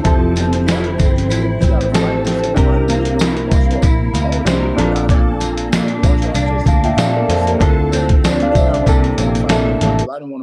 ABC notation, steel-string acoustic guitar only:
X:1
M:4/4
L:1/8
Q:"Swing 16ths" 1/4=95
K:F
V:1 name="Steel-string acoustic guitar"
[F,A] C E C E C A C | [C,B] B, E B, E B, B B,, | [B,,A] B, D B, D B, A B, | [D,A] C D C C, B, A B, |]